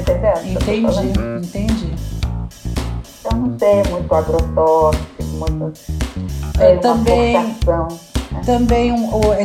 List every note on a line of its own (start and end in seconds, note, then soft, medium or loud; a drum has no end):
0.07 0.28 A#1 loud
0.07 kick loud
0.07 closed hi-hat medium
0.35 open hi-hat medium
0.49 0.70 A#1 medium
0.60 kick loud
0.60 snare loud
0.60 clap medium
0.60 closed hi-hat medium
0.88 1.16 A#1 medium
0.88 open hi-hat medium
1.14 1.36 A#2 loud
1.14 kick loud
1.14 closed hi-hat medium
1.43 open hi-hat medium
1.56 1.66 A#1 medium
1.68 kick loud
1.68 snare loud
1.68 clap medium
1.68 closed hi-hat medium
1.83 1.93 C#2 medium
1.95 2.07 G#1 medium
1.95 open hi-hat medium
2.11 2.20 A1 medium
2.23 2.44 A#1 loud
2.23 kick loud
2.23 closed hi-hat medium
2.51 open hi-hat medium
2.65 2.74 A#1 medium
2.76 2.98 A#1 medium
2.76 kick loud
2.76 snare loud
2.76 clap medium
2.76 closed hi-hat medium
3.04 open hi-hat medium
3.30 3.43 A#2 loud
3.30 kick loud
3.30 closed hi-hat medium
3.45 3.55 A#2 medium
3.59 open hi-hat medium
3.73 3.82 G#2 medium
3.83 kick loud
3.83 snare loud
3.83 clap medium
3.83 closed hi-hat medium
4.00 4.09 D#2 medium
4.11 4.23 F2 medium
4.11 open hi-hat medium
4.27 4.36 D2 medium
4.39 4.59 D#2 medium
4.39 kick loud
4.39 closed hi-hat medium
4.67 open hi-hat medium
4.81 5.02 D#2 medium
4.92 kick loud
4.92 snare loud
4.92 clap medium
4.92 closed hi-hat medium
5.20 5.40 D#2 medium
5.20 open hi-hat medium
5.47 5.68 D#3 medium
5.47 kick medium
5.47 closed hi-hat medium
5.75 open hi-hat medium
5.89 5.98 D#2 medium
6.00 kick loud
6.00 snare loud
6.00 clap medium
6.00 closed hi-hat medium
6.16 6.25 F#2 medium
6.28 6.42 C#2 medium
6.28 open hi-hat medium
6.42 6.52 D2 medium
6.55 6.75 D#2 loud
6.55 kick loud
6.55 closed hi-hat medium
6.82 open hi-hat medium
6.96 7.05 D#2 medium
7.07 7.29 C#2 loud
7.07 kick loud
7.07 snare loud
7.07 clap medium
7.07 closed hi-hat medium
7.35 open hi-hat medium
7.61 7.83 C#2 medium
7.61 kick loud
7.61 closed hi-hat medium
7.90 open hi-hat medium
8.14 kick loud
8.14 snare loud
8.14 clap medium
8.14 closed hi-hat medium
8.31 8.40 C#2 medium
8.42 8.57 A#1 medium
8.42 open hi-hat medium
8.57 8.69 A1 medium
8.69 8.90 A#1 medium
8.69 kick loud
8.69 closed hi-hat medium
8.97 open hi-hat medium
9.11 9.32 A#1 medium
9.22 kick loud
9.22 snare loud
9.22 clap medium
9.22 closed hi-hat medium